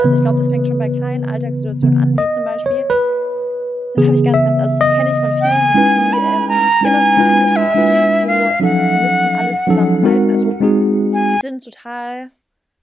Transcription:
0.00 1.66 B4 medium
0.04 1.81 C#3 medium
0.04 1.82 E3 soft
0.04 1.82 B3 medium
1.82 2.15 C#3 medium
1.82 2.15 E3 medium
1.82 2.15 B3 medium
2.18 2.62 D#5 medium
2.66 2.90 C#5 medium
2.90 4.00 B4 loud
3.97 5.71 C#3 medium
3.97 5.72 E3 medium
3.97 5.72 B3 medium
3.97 4.34 G#4 medium
4.34 4.82 E5 loud
4.81 5.48 D#5 loud
5.41 6.14 G#5 loud
5.74 6.66 G#3 medium
5.74 6.66 C#4 medium
5.74 6.66 D#4 medium
5.74 6.67 E4 medium
5.74 6.67 B4 medium
6.13 6.48 B5 medium
6.49 6.86 A#5 loud
6.81 7.16 G#3 medium
6.81 7.18 C#4 medium
6.81 7.18 D#4 medium
6.81 7.17 E4 medium
6.81 7.19 B4 medium
6.85 7.58 G#5 loud
7.17 7.63 G#3 medium
7.17 7.63 D4 medium
7.17 7.64 E4 medium
7.17 7.64 F4 medium
7.17 7.65 B4 medium
7.56 8.26 E5 loud
7.75 8.48 G#3 medium
7.75 8.48 D4 medium
7.75 8.49 E4 medium
7.75 8.49 F4 medium
7.75 8.49 B4 medium
8.27 8.60 F5 medium
8.60 9.53 F3 medium
8.60 9.51 F#3 medium
8.60 9.52 C#4 medium
8.60 9.52 D#4 medium
8.60 9.53 A4 medium
8.60 10.01 F#5 medium
9.67 10.05 F3 medium
9.67 10.03 F#3 medium
9.67 10.04 C#4 medium
9.67 10.03 D#4 medium
9.67 10.05 A4 medium
10.03 10.49 G#3 medium
10.03 10.49 C4 medium
10.03 10.50 D#4 medium
10.03 10.50 F#4 medium
10.03 10.50 A#4 loud
10.61 11.33 G#3 medium
10.61 11.34 C4 medium
10.61 11.34 D#4 medium
10.61 11.35 F#4 medium
10.61 11.35 G#4 loud
11.14 11.41 G#5 medium

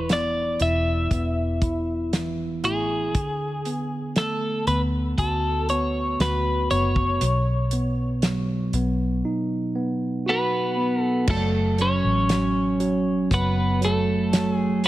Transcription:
0.00 0.56 E1 loud
0.00 2.12 E3 medium
0.00 0.60 E4 medium
0.00 0.12 C#5 medium
0.09 1.10 B3 medium
0.09 0.62 D5 medium
0.09 snare medium
0.09 closed hi-hat medium
0.60 1.08 E1 medium
0.60 1.61 E4 medium
0.60 2.65 E5 loud
0.60 closed hi-hat medium
1.11 2.63 E1 medium
1.11 3.10 B3 medium
1.11 kick medium
1.11 closed hi-hat medium
1.62 2.62 E4 medium
1.62 kick medium
1.62 closed hi-hat medium
2.13 3.11 E3 medium
2.13 snare loud
2.13 closed hi-hat medium
2.63 3.15 A1 medium
2.63 3.13 E4 medium
2.63 4.17 G#4 medium
2.63 closed hi-hat medium
3.15 4.63 D2 loud
3.15 7.17 D3 medium
3.15 kick loud
3.15 closed hi-hat medium
3.65 4.66 B3 medium
3.65 closed hi-hat medium
4.16 6.16 A3 medium
4.16 4.67 A4 medium
4.16 snare loud
4.16 closed hi-hat medium
4.67 5.14 D2 medium
4.67 5.70 B3 medium
4.67 4.81 B4 medium
4.67 closed hi-hat medium
5.18 6.16 D2 medium
5.18 6.19 F#4 medium
5.18 5.69 A4 medium
5.18 kick medium
5.18 closed hi-hat medium
5.69 6.70 B3 medium
5.69 6.21 C#5 medium
5.69 closed hi-hat medium
6.20 6.67 D2 medium
6.20 7.19 F#4 medium
6.20 6.70 B4 medium
6.20 snare loud
6.20 closed hi-hat medium
6.71 7.18 F#1 medium
6.71 7.20 B3 medium
6.71 8.70 C#5 medium
6.71 closed hi-hat medium
6.96 kick medium
7.21 8.70 B1 loud
7.21 11.25 B2 medium
7.21 closed hi-hat loud
7.71 8.73 B3 medium
7.71 closed hi-hat medium
8.22 10.23 F#3 medium
8.22 snare loud
8.22 closed hi-hat medium
8.73 9.21 B1 medium
8.73 9.74 B3 medium
8.73 closed hi-hat medium
9.25 11.24 D#4 medium
9.76 10.76 B3 medium
10.26 11.26 B3 medium
10.26 11.25 F#4 medium
10.26 11.02 B4 medium
10.77 11.26 B3 medium
11.02 11.31 A4 medium
11.27 12.00 F#1 loud
11.27 11.78 F#3 medium
11.27 11.76 A3 medium
11.27 11.82 A4 medium
11.27 kick loud
11.27 crash medium
11.78 12.29 F#3 medium
11.78 13.29 C#4 medium
11.78 13.34 C#5 loud
11.78 closed hi-hat medium
12.04 13.27 A1 medium
12.29 12.79 F#3 medium
12.29 snare loud
12.29 closed hi-hat medium
12.80 13.30 F#3 medium
12.80 closed hi-hat medium
13.31 14.88 F#1 loud
13.31 13.80 F#3 medium
13.31 13.80 B3 medium
13.31 13.85 B4 medium
13.31 kick medium
13.31 closed hi-hat medium
13.81 14.32 F#3 medium
13.81 14.54 A4 medium
13.81 closed hi-hat medium
13.85 14.82 A3 medium
14.33 14.84 F#3 medium
14.33 snare loud
14.33 closed hi-hat medium
14.54 14.85 G#4 medium
14.84 closed hi-hat medium

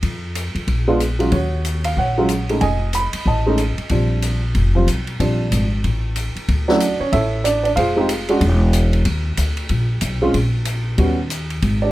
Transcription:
0.02 0.52 F2 medium
0.02 kick soft
0.02 ride medium
0.35 hi-hat pedal medium
0.35 ride medium
0.55 0.67 F2 medium
0.55 ride soft
0.67 1.29 A#1 medium
0.67 kick soft
0.67 ride medium
0.88 0.99 G#3 medium
0.88 0.99 B3 medium
0.88 0.99 D4 medium
0.88 0.99 F4 medium
1.00 hi-hat pedal medium
1.00 ride medium
1.19 1.31 F#3 medium
1.19 1.31 G#3 medium
1.19 1.31 C#4 medium
1.19 1.31 F4 medium
1.19 ride soft
1.32 1.94 D#2 medium
1.32 1.94 F#4 medium
1.32 1.81 C#5 medium
1.32 kick soft
1.32 ride medium
1.65 hi-hat pedal medium
1.65 ride medium
1.84 1.96 F5 medium
1.84 ride medium
1.97 2.58 A#1 medium
1.97 2.59 C#5 medium
1.97 2.58 F#5 medium
1.97 kick soft
2.18 2.29 F#3 medium
2.18 2.28 G#3 medium
2.18 2.29 C#4 medium
2.18 2.29 F4 medium
2.29 hi-hat pedal medium
2.29 ride medium
2.49 2.61 G#3 medium
2.49 2.61 A3 medium
2.49 2.61 C#4 medium
2.49 2.61 D#4 medium
2.49 ride soft
2.61 3.10 F1 medium
2.61 3.23 D#5 medium
2.61 2.95 G#5 medium
2.61 kick soft
2.61 ride medium
2.93 3.28 B5 medium
2.93 hi-hat pedal medium
2.93 ride medium
3.13 muted upright bass stroke soft
3.13 ride medium
3.26 3.74 A1 medium
3.26 3.87 D#5 medium
3.26 3.75 A5 medium
3.26 kick soft
3.46 3.57 G#3 medium
3.46 3.57 A3 medium
3.46 3.58 C#4 medium
3.46 3.58 D#4 medium
3.58 hi-hat pedal soft
3.58 ride medium
3.78 muted upright bass stroke soft
3.78 ride soft
3.89 4.52 A#1 medium
3.89 4.39 F3 soft
3.89 4.39 G3 soft
3.89 4.39 C4 soft
3.89 4.39 D4 medium
3.89 kick soft
3.89 ride medium
4.22 hi-hat pedal medium
4.22 ride medium
4.55 4.85 F1 medium
4.55 kick soft
4.55 ride soft
4.75 4.86 F3 medium
4.75 4.86 G3 medium
4.75 4.87 C4 medium
4.75 4.87 F4 medium
4.87 5.17 B1 medium
4.87 hi-hat pedal soft
4.87 ride medium
5.07 ride soft
5.20 5.50 A#1 medium
5.20 5.68 F3 soft
5.20 5.68 G3 soft
5.20 5.68 C4 soft
5.20 5.68 D4 medium
5.20 kick soft
5.20 ride medium
5.51 5.81 G#1 medium
5.51 hi-hat pedal medium
5.51 ride medium
5.84 6.33 A1 medium
5.84 kick soft
5.84 ride medium
6.16 hi-hat pedal soft
6.16 ride medium
6.36 muted upright bass stroke soft
6.36 ride soft
6.48 6.97 D2 medium
6.48 kick soft
6.48 ride medium
6.68 6.79 F#3 medium
6.68 6.80 A3 medium
6.68 6.80 C#4 medium
6.68 6.99 D4 medium
6.68 6.80 E4 medium
6.68 6.99 F#4 medium
6.68 7.01 D5 medium
6.68 snare soft
6.80 hi-hat pedal medium
6.80 ride medium
7.00 7.13 C#4 medium
7.00 7.13 C#5 medium
7.00 muted upright bass stroke soft
7.12 7.74 A1 medium
7.12 7.44 E4 medium
7.12 7.43 A4 medium
7.12 7.44 C#5 medium
7.12 7.46 E5 medium
7.12 kick soft
7.12 ride medium
7.44 7.64 D4 medium
7.44 7.62 D5 medium
7.44 hi-hat pedal medium
7.44 ride medium
7.64 7.71 D4 medium
7.64 7.69 D5 medium
7.64 ride soft
7.76 8.38 F1 medium
7.76 8.38 F4 medium
7.76 8.38 G#4 medium
7.76 8.37 C5 medium
7.76 8.37 F5 medium
7.76 kick soft
7.76 ride medium
7.96 8.08 G#3 medium
7.96 8.08 C4 medium
7.96 8.08 D#4 medium
7.96 8.08 G4 medium
8.09 hi-hat pedal medium
8.09 ride medium
8.28 8.40 G#3 medium
8.28 8.40 C#4 medium
8.28 8.41 D4 medium
8.28 8.41 F#4 medium
8.28 ride soft
8.41 9.02 E1 medium
8.41 kick soft
8.41 ride medium
8.73 hi-hat pedal soft
8.73 ride medium
8.93 ride soft
9.05 9.35 D#2 medium
9.05 kick soft
9.05 ride medium
9.37 9.68 D2 medium
9.37 hi-hat pedal medium
9.37 ride medium
9.57 ride soft
9.69 10.00 A#1 medium
9.69 kick soft
9.69 ride medium
10.01 10.32 B1 medium
10.01 hi-hat pedal medium
10.01 ride medium
10.22 10.33 G#3 medium
10.22 10.33 C4 medium
10.22 10.33 C#4 medium
10.22 10.33 F4 medium
10.34 10.95 A#1 medium
10.34 kick soft
10.34 ride medium
10.65 hi-hat pedal medium
10.65 ride medium
10.98 11.59 D#2 medium
10.98 11.16 G3 medium
10.98 11.16 B3 medium
10.98 11.17 C#4 medium
10.98 11.17 F#4 medium
10.98 kick soft
10.98 ride medium
11.30 hi-hat pedal medium
11.30 ride medium
11.50 ride soft
11.62 11.91 G#1 medium
11.62 kick soft
11.62 ride medium
11.82 11.91 D4 medium
11.82 11.91 G4 medium
11.82 11.91 D5 medium

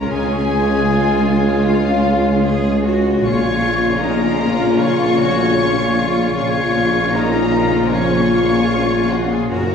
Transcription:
0.00 0.89 C#4 medium
0.00 0.10 A#4 medium
0.00 0.11 A#5 loud
0.10 3.19 C#2 medium
0.10 3.20 C#2 medium
0.10 3.19 C#3 medium
0.10 3.19 G#3 medium
0.10 3.19 C#4 medium
0.10 3.20 C#4 medium
0.10 3.20 F4 medium
0.10 3.19 G#4 medium
0.10 1.64 G#4 medium
0.10 1.65 G#5 loud
0.88 2.42 F4 medium
1.67 2.43 F4 medium
1.67 2.44 F5 medium
2.45 2.83 G#4 medium
2.85 3.23 F#4 medium
3.23 6.32 A#1 medium
3.23 6.33 A#1 medium
3.23 6.33 C#3 medium
3.23 6.32 A#3 medium
3.23 6.33 A#3 medium
3.23 6.32 C#4 medium
3.23 6.21 C#4 medium
3.23 6.21 F4 medium
3.23 4.02 F4 medium
3.23 6.32 F4 medium
3.23 3.97 C#5 medium
3.23 3.98 C#6 loud
4.01 4.41 D#4 medium
4.01 4.80 A#4 medium
4.01 4.80 A#5 loud
4.40 4.79 C#4 medium
4.79 5.18 F4 medium
4.79 6.35 C#5 medium
4.79 6.34 C#6 loud
5.18 5.57 F#4 medium
5.57 7.11 F4 medium
6.36 9.34 A#1 medium
6.36 9.47 A#1 medium
6.36 9.46 C#3 medium
6.36 9.32 F3 medium
6.36 9.32 A#3 medium
6.36 9.46 A#3 medium
6.36 9.46 C#4 medium
6.36 9.47 C#4 medium
6.36 9.46 F4 medium
6.36 9.47 F4 medium
6.36 7.13 C#5 loud
6.36 7.14 C#6 loud
7.14 7.92 D#4 medium
7.14 7.93 A#4 medium
7.14 7.93 A#5 loud
7.93 8.32 C#4 medium
7.93 9.11 C#5 medium
7.93 9.08 C#6 loud
8.33 9.51 F4 medium
9.10 9.30 F#4 medium
9.10 9.31 F#5 medium
9.30 9.50 G#4 medium
9.30 9.50 G#5 medium
9.49 9.74 F#1 medium
9.49 9.74 C#3 medium
9.49 9.74 A#3 medium
9.49 9.74 C#4 medium
9.49 9.74 F#4 medium
9.49 9.74 A#4 medium
9.49 9.74 A#5 loud

